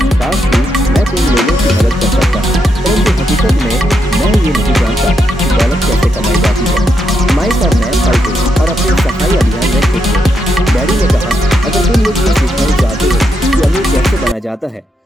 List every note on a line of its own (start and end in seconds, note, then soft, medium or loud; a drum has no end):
0.00 0.08 F#1 medium
0.00 1.79 F#3 medium
0.00 0.08 G#3 medium
0.00 1.82 B3 medium
0.00 0.06 C#4 medium
0.00 high woodblock medium
0.11 0.16 F#3 medium
0.11 0.16 F4 medium
0.11 kick loud
0.11 closed hi-hat loud
0.22 0.29 F#1 medium
0.22 0.25 F#3 medium
0.22 0.27 C#4 medium
0.22 clap soft
0.22 closed hi-hat soft
0.32 0.40 F#1 loud
0.32 0.39 G#3 medium
0.32 0.38 C#4 medium
0.32 open hi-hat loud
0.32 high woodblock soft
0.43 0.50 F#1 medium
0.43 0.47 F#3 medium
0.43 0.48 C#4 medium
0.43 closed hi-hat soft
0.53 0.56 F#3 medium
0.53 0.60 C#4 medium
0.53 0.59 D4 medium
0.53 kick loud
0.53 clap loud
0.53 closed hi-hat loud
0.64 0.71 F#1 medium
0.64 0.71 G#3 medium
0.64 0.71 C#4 medium
0.64 0.69 C#4 medium
0.64 closed hi-hat soft
0.75 0.82 F#1 loud
0.75 0.79 F#3 medium
0.75 0.80 C#4 medium
0.75 open hi-hat loud
0.75 high woodblock medium
0.85 0.92 F#1 medium
0.85 0.88 F#3 medium
0.85 0.90 C#4 medium
0.85 closed hi-hat soft
0.96 1.03 G#3 medium
0.96 1.01 C#4 medium
0.96 kick loud
0.96 closed hi-hat loud
0.96 reverse cymbal medium
1.06 1.14 F#1 medium
1.06 1.11 F#3 medium
1.06 1.12 C#4 medium
1.06 closed hi-hat soft
1.06 high woodblock soft
1.17 1.24 G#1 loud
1.17 1.20 F#3 medium
1.17 1.72 C#4 loud
1.17 open hi-hat loud
1.27 1.35 F#1 medium
1.27 1.34 G#3 medium
1.27 closed hi-hat soft
1.38 1.43 F#3 medium
1.38 snare medium
1.38 clap loud
1.38 closed hi-hat loud
1.49 1.56 F#1 medium
1.49 1.51 F#3 medium
1.49 snare medium
1.49 closed hi-hat soft
1.49 high woodblock medium
1.59 1.66 F#1 loud
1.59 1.66 G#3 medium
1.59 open hi-hat loud
1.70 1.77 F#2 loud
1.70 1.74 F#3 medium
1.70 snare medium
1.70 closed hi-hat soft
1.80 1.85 F#3 medium
1.80 14.32 F#3 medium
1.80 1.85 F#4 loud
1.80 5.20 G#4 medium
1.80 kick loud
1.80 closed hi-hat loud
1.80 ride medium
1.91 1.98 F#1 medium
1.91 1.95 F3 loud
1.91 1.96 F#3 medium
1.91 closed hi-hat soft
1.91 high woodblock soft
2.01 2.09 F#1 loud
2.01 2.07 F#3 medium
2.01 2.08 G#3 medium
2.01 open hi-hat loud
2.12 2.19 G#1 loud
2.12 2.17 F#3 medium
2.12 2.19 B3 medium
2.12 2.17 C#4 medium
2.12 closed hi-hat soft
2.22 2.27 F3 loud
2.22 2.28 F#3 medium
2.22 2.29 B3 medium
2.22 kick loud
2.22 clap loud
2.22 closed hi-hat loud
2.22 ride medium
2.33 2.40 F#1 medium
2.33 2.38 F#3 medium
2.33 2.40 G#3 medium
2.33 closed hi-hat soft
2.33 high woodblock medium
2.44 2.51 F#1 loud
2.44 2.48 F#3 medium
2.44 2.50 F#3 medium
2.44 2.49 F#3 medium
2.44 open hi-hat loud
2.54 2.61 F#1 loud
2.54 2.59 F3 loud
2.54 2.61 F#3 medium
2.54 2.59 F4 loud
2.54 closed hi-hat soft
2.65 2.70 F#3 medium
2.65 2.72 G#3 medium
2.65 kick loud
2.65 closed hi-hat loud
2.65 ride medium
2.65 high woodblock soft
2.75 2.83 F#1 medium
2.75 2.80 F#3 medium
2.75 2.81 F#3 medium
2.75 closed hi-hat soft
2.86 2.93 F#1 loud
2.86 2.90 F3 loud
2.86 2.91 F4 loud
2.86 open hi-hat loud
2.96 3.04 F#1 medium
2.96 3.02 F#3 medium
2.96 3.03 G#3 medium
2.96 open hi-hat medium
3.07 3.12 F#3 medium
3.07 kick loud
3.07 clap loud
3.07 closed hi-hat loud
3.07 ride medium
3.07 high woodblock medium
3.17 3.25 F#1 medium
3.17 3.22 F3 loud
3.17 3.23 F#4 medium
3.17 closed hi-hat soft
3.28 3.35 F#1 loud
3.28 3.33 F#3 medium
3.28 3.35 G#3 medium
3.28 open hi-hat loud
3.39 3.46 F#1 medium
3.39 3.44 F#3 medium
3.39 3.43 F#3 medium
3.39 closed hi-hat soft
3.39 high woodblock soft
3.49 3.54 F3 loud
3.49 3.54 C#4 medium
3.49 kick loud
3.49 closed hi-hat loud
3.49 ride medium
3.60 3.67 F#1 medium
3.60 3.65 F#3 medium
3.60 3.67 G#3 medium
3.60 clap soft
3.60 closed hi-hat soft
3.70 3.78 F#1 loud
3.70 3.76 F#3 medium
3.70 3.75 F#3 medium
3.70 open hi-hat loud
3.81 3.88 F#1 medium
3.81 3.86 F3 loud
3.81 3.86 F#3 medium
3.81 4.23 A3 medium
3.81 high woodblock medium
3.91 3.98 G#3 medium
3.91 3.97 C#4 medium
3.91 kick loud
3.91 clap loud
3.91 closed hi-hat loud
3.91 ride medium
4.02 4.09 F#1 medium
4.02 4.07 F#3 medium
4.02 closed hi-hat soft
4.13 4.20 F#1 loud
4.13 4.17 F3 loud
4.13 4.18 D4 medium
4.13 open hi-hat loud
4.13 high woodblock soft
4.23 4.30 F#1 medium
4.23 4.28 F#3 medium
4.23 4.30 G#3 medium
4.23 closed hi-hat soft
4.34 4.38 F#3 medium
4.34 4.39 F#4 medium
4.34 kick loud
4.34 closed hi-hat medium
4.34 ride medium
4.44 4.52 F#1 medium
4.44 4.49 F3 loud
4.44 4.50 F#3 medium
4.44 closed hi-hat soft
4.55 4.62 F#1 loud
4.55 4.62 G#3 medium
4.55 5.10 F4 loud
4.55 open hi-hat loud
4.55 high woodblock medium
4.65 4.73 F#1 loud
4.65 4.70 F#3 medium
4.65 closed hi-hat soft
4.76 4.81 F3 loud
4.76 kick loud
4.76 clap loud
4.76 closed hi-hat loud
4.76 ride medium
4.87 4.94 F#1 medium
4.87 4.93 G#3 medium
4.87 closed hi-hat soft
4.87 high woodblock soft
4.97 5.04 F#1 loud
4.97 5.02 F#3 medium
4.97 open hi-hat loud
5.08 5.15 F#1 loud
5.08 5.12 F3 loud
5.08 closed hi-hat soft
5.18 5.25 G#3 medium
5.18 8.58 F4 medium
5.18 5.23 F#4 loud
5.18 kick loud
5.18 closed hi-hat medium
5.18 ride medium
5.29 5.36 F#1 medium
5.29 5.34 F#3 medium
5.29 5.33 F#3 medium
5.29 closed hi-hat soft
5.29 high woodblock medium
5.39 5.47 F#1 loud
5.39 5.44 F3 loud
5.39 5.45 F#3 medium
5.39 open hi-hat loud
5.50 5.57 G#1 loud
5.50 5.57 G#3 medium
5.50 5.57 B3 medium
5.50 5.55 C#4 loud
5.50 closed hi-hat soft
5.60 5.66 F#3 medium
5.60 5.67 B3 medium
5.60 kick loud
5.60 clap loud
5.60 closed hi-hat medium
5.60 ride medium
5.60 high woodblock soft
5.71 5.78 F#1 medium
5.71 5.76 F3 loud
5.71 5.76 F#3 medium
5.71 5.78 F4 medium
5.71 closed hi-hat soft
5.82 5.89 F#1 loud
5.82 5.87 F#3 medium
5.82 5.89 G#3 medium
5.82 5.88 F4 medium
5.82 open hi-hat loud
5.92 5.99 F#1 medium
5.92 5.97 F#3 medium
5.92 5.97 F4 loud
5.92 closed hi-hat soft
6.03 6.07 F3 loud
6.03 6.08 F#3 medium
6.03 kick loud
6.03 closed hi-hat medium
6.03 ride medium
6.03 high woodblock medium
6.13 6.21 F#1 medium
6.13 6.18 F#3 medium
6.13 6.20 G#3 medium
6.13 closed hi-hat soft
6.24 6.31 F#1 loud
6.24 6.28 F#3 medium
6.24 6.29 F4 loud
6.24 open hi-hat loud
6.34 6.42 F#1 medium
6.34 6.39 F3 loud
6.34 6.40 F#3 medium
6.34 open hi-hat medium
6.34 high woodblock soft
6.45 6.50 F#3 medium
6.45 6.52 G#3 medium
6.45 kick loud
6.45 clap loud
6.45 closed hi-hat medium
6.45 ride medium
6.56 6.63 F#1 medium
6.56 6.60 F#3 medium
6.56 6.61 F#4 medium
6.56 closed hi-hat soft
6.66 6.73 F#1 loud
6.66 6.71 F3 loud
6.66 6.71 F#3 medium
6.66 open hi-hat loud
6.77 6.84 F#1 medium
6.77 6.82 F#3 medium
6.77 6.84 G#3 medium
6.77 closed hi-hat soft
6.77 high woodblock medium
6.87 6.92 F#3 medium
6.87 6.92 C#4 medium
6.87 kick loud
6.87 closed hi-hat medium
6.87 ride medium
6.98 7.05 F#1 medium
6.98 7.02 F3 loud
6.98 7.03 F#3 medium
6.98 clap soft
6.98 closed hi-hat soft
7.08 7.16 F#1 loud
7.08 7.14 F#3 medium
7.08 7.15 G#3 medium
7.08 open hi-hat loud
7.08 high woodblock soft
7.19 7.26 F#1 medium
7.19 7.24 F#3 medium
7.19 closed hi-hat soft
7.29 7.34 F3 loud
7.29 7.36 C#4 medium
7.29 7.35 C#4 medium
7.29 kick loud
7.29 clap loud
7.29 closed hi-hat medium
7.29 ride medium
7.40 7.47 F#1 medium
7.40 7.45 F#3 medium
7.40 7.47 G#3 medium
7.40 7.47 C#4 medium
7.40 closed hi-hat soft
7.51 7.58 F#1 loud
7.51 7.55 F#3 medium
7.51 7.56 B3 medium
7.51 open hi-hat loud
7.51 high woodblock medium
7.61 7.68 F#1 medium
7.61 7.66 F3 loud
7.61 7.66 F#3 medium
7.61 closed hi-hat soft
7.72 7.79 G#3 medium
7.72 7.77 B3 medium
7.72 kick loud
7.72 closed hi-hat medium
7.72 ride medium
7.82 7.90 F#1 medium
7.82 7.87 F#3 medium
7.82 7.88 F#3 medium
7.82 closed hi-hat soft
7.82 high woodblock soft
7.93 8.00 A1 loud
7.93 8.48 B3 loud
7.93 7.98 F#4 medium
7.93 open hi-hat loud
8.03 8.11 A1 loud
8.03 8.16 F3 loud
8.03 closed hi-hat soft
8.14 8.21 F#4 medium
8.14 kick loud
8.14 clap loud
8.14 closed hi-hat medium
8.14 ride medium
8.25 8.32 F#1 medium
8.25 8.31 F#3 medium
8.25 closed hi-hat soft
8.25 high woodblock medium
8.35 8.42 F#1 loud
8.35 8.42 F#3 medium
8.35 open hi-hat loud
8.46 8.53 F#1 medium
8.46 8.48 C#4 medium
8.46 closed hi-hat soft
8.56 8.61 F#3 medium
8.56 8.61 F#4 loud
8.56 11.96 G#4 medium
8.56 kick loud
8.56 closed hi-hat medium
8.56 ride medium
8.67 8.74 F#1 medium
8.67 8.71 F3 loud
8.67 8.72 F#3 medium
8.67 closed hi-hat soft
8.67 high woodblock soft
8.77 8.85 F#1 loud
8.77 8.83 F#3 medium
8.77 8.84 G#3 medium
8.77 open hi-hat loud
8.88 8.95 G#1 medium
8.88 8.93 F#3 medium
8.88 8.95 B3 medium
8.88 8.93 C#4 loud
8.88 closed hi-hat soft
8.99 9.03 F3 loud
8.99 9.04 F#3 medium
8.99 9.05 B3 medium
8.99 kick loud
8.99 clap loud
8.99 closed hi-hat medium
8.99 ride medium
9.09 9.16 F#1 medium
9.09 9.14 F#3 medium
9.09 9.16 G#3 medium
9.09 closed hi-hat soft
9.09 high woodblock medium
9.20 9.27 F#1 loud
9.20 9.24 F#3 medium
9.20 9.26 F#3 medium
9.20 9.25 F#3 medium
9.20 open hi-hat loud
9.30 9.37 F#1 medium
9.30 9.35 F3 loud
9.30 9.37 F#3 medium
9.30 9.35 F4 medium
9.30 closed hi-hat soft
9.41 9.46 F#3 medium
9.41 9.48 G#3 medium
9.41 kick loud
9.41 closed hi-hat medium
9.41 ride medium
9.41 high woodblock soft
9.51 9.59 F#1 medium
9.51 9.56 F#3 medium
9.51 9.57 F#3 medium
9.51 closed hi-hat soft
9.62 9.69 F#1 loud
9.62 9.66 F3 loud
9.62 9.67 F4 loud
9.62 open hi-hat loud
9.72 9.80 F#1 medium
9.72 9.78 F#3 medium
9.72 9.79 G#3 medium
9.72 open hi-hat medium
9.83 9.88 F#3 medium
9.83 kick loud
9.83 clap loud
9.83 closed hi-hat medium
9.83 ride medium
9.83 high woodblock medium
9.94 10.01 F#1 medium
9.94 9.98 F3 loud
9.94 9.99 F#4 loud
9.94 closed hi-hat soft
10.04 10.11 F#1 loud
10.04 10.09 F#3 medium
10.04 10.11 G#3 medium
10.04 open hi-hat loud
10.15 10.22 F#1 medium
10.15 10.19 F#3 medium
10.15 10.20 F#3 medium
10.15 closed hi-hat soft
10.15 high woodblock soft
10.25 10.30 F3 loud
10.25 10.31 C#4 medium
10.25 kick loud
10.25 closed hi-hat loud
10.25 ride medium
10.36 10.43 F#1 medium
10.36 10.41 F#3 medium
10.36 10.43 G#3 medium
10.36 clap soft
10.36 closed hi-hat soft
10.46 10.54 F#1 loud
10.46 10.51 F#3 medium
10.46 10.52 F#3 medium
10.46 open hi-hat loud
10.57 10.64 F#1 loud
10.57 10.62 F3 loud
10.57 10.62 F#3 medium
10.57 10.99 A3 medium
10.57 closed hi-hat soft
10.57 high woodblock medium
10.68 10.74 G#3 medium
10.68 10.73 C#4 medium
10.68 kick loud
10.68 clap loud
10.68 closed hi-hat loud
10.68 ride medium
10.78 10.85 F#1 medium
10.78 10.83 F#3 medium
10.78 closed hi-hat soft
10.89 10.96 F#1 loud
10.89 10.93 F3 loud
10.89 10.94 D4 medium
10.89 open hi-hat loud
10.89 high woodblock soft
10.99 11.06 F#1 medium
10.99 11.04 F#3 medium
10.99 11.06 G#3 medium
10.99 closed hi-hat soft
11.10 11.14 F#3 medium
11.10 11.15 F#4 medium
11.10 kick loud
11.10 closed hi-hat medium
11.10 ride medium
11.20 11.28 F#1 medium
11.20 11.25 F3 loud
11.20 11.26 F#3 medium
11.20 closed hi-hat soft
11.31 11.38 F#1 loud
11.31 11.38 G#3 medium
11.31 11.86 F4 loud
11.31 open hi-hat loud
11.31 high woodblock medium
11.41 11.49 F#1 loud
11.41 11.46 F#3 medium
11.41 closed hi-hat soft
11.52 11.57 F3 loud
11.52 kick loud
11.52 clap loud
11.52 closed hi-hat loud
11.52 ride medium
11.63 11.70 F#1 medium
11.63 11.70 G#3 medium
11.63 closed hi-hat soft
11.63 high woodblock soft
11.73 11.80 F#1 loud
11.73 11.78 F#3 medium
11.73 open hi-hat loud
11.84 11.91 F#1 loud
11.84 11.88 F3 loud
11.84 closed hi-hat soft
11.94 12.01 G#3 medium
11.94 14.32 F4 medium
11.94 12.00 G#4 loud
11.94 kick loud
11.94 closed hi-hat loud
11.94 ride medium
12.05 12.12 F#1 medium
12.05 12.09 F#3 medium
12.05 12.10 C#4 medium
12.05 closed hi-hat soft
12.05 high woodblock medium
12.15 12.23 F#1 loud
12.15 12.20 F3 loud
12.15 12.21 C#4 medium
12.15 open hi-hat loud
12.26 12.33 G#1 medium
12.26 12.33 G#3 medium
12.26 12.33 B3 medium
12.26 12.31 F4 loud
12.26 closed hi-hat soft
12.37 12.41 F#3 medium
12.37 12.43 B3 medium
12.37 12.42 C#4 medium
12.37 kick loud
12.37 clap loud
12.37 closed hi-hat loud
12.37 ride medium
12.37 high woodblock soft
12.47 12.54 F#1 medium
12.47 12.52 F3 loud
12.47 12.52 C#4 medium
12.47 12.54 F4 medium
12.47 closed hi-hat soft
12.58 12.65 F#1 loud
12.58 12.65 G#3 medium
12.58 12.63 C#4 medium
12.58 12.64 F4 medium
12.58 open hi-hat loud
12.68 12.75 F#1 medium
12.68 12.73 F#3 medium
12.68 12.73 F#4 loud
12.68 closed hi-hat soft
12.79 12.83 F3 loud
12.79 12.84 C#4 medium
12.79 kick loud
12.79 closed hi-hat loud
12.79 ride medium
12.79 high woodblock medium
12.89 12.97 F#1 medium
12.89 12.96 G#3 medium
12.89 12.95 C#4 medium
12.89 closed hi-hat soft
13.00 13.07 F#1 loud
13.00 13.05 F#3 medium
13.00 13.05 F#4 loud
13.00 open hi-hat loud
13.11 13.18 F#1 medium
13.11 13.15 F3 loud
13.11 13.16 C#4 medium
13.11 open hi-hat medium
13.11 high woodblock soft
13.21 13.28 G#3 medium
13.21 13.26 C#4 medium
13.21 kick loud
13.21 clap loud
13.21 closed hi-hat loud
13.21 ride medium
13.32 13.39 F#1 medium
13.32 13.36 F#3 medium
13.32 13.37 G#4 medium
13.32 closed hi-hat soft
13.42 13.49 F#1 loud
13.42 13.47 F3 loud
13.42 13.47 C#4 medium
13.42 open hi-hat loud
13.53 13.60 F#1 medium
13.53 13.60 G#3 medium
13.53 13.58 C#4 medium
13.53 closed hi-hat soft
13.53 high woodblock medium
13.63 13.68 F#3 medium
13.63 13.69 F4 medium
13.63 kick loud
13.63 closed hi-hat loud
13.63 ride medium
13.74 13.81 F#1 medium
13.74 13.78 F3 loud
13.74 13.79 C#4 medium
13.74 clap soft
13.74 closed hi-hat soft
13.84 13.92 F#1 loud
13.84 13.91 G#3 medium
13.84 13.90 C#4 medium
13.84 open hi-hat loud
13.84 high woodblock soft
13.95 14.02 F#1 medium
13.95 14.00 F#3 medium
13.95 14.00 C#4 medium
13.95 closed hi-hat soft
14.06 14.10 F3 loud
14.06 14.12 C#4 medium
14.06 14.11 D4 medium
14.06 kick loud
14.06 clap loud
14.06 closed hi-hat loud
14.06 ride medium
14.16 14.23 F#1 medium
14.16 14.23 G#3 medium
14.16 14.21 C#4 medium
14.16 14.23 C#4 medium
14.16 closed hi-hat soft
14.27 14.32 F#1 loud
14.27 14.31 F#3 medium
14.27 14.32 C#4 medium
14.27 open hi-hat loud
14.27 high woodblock medium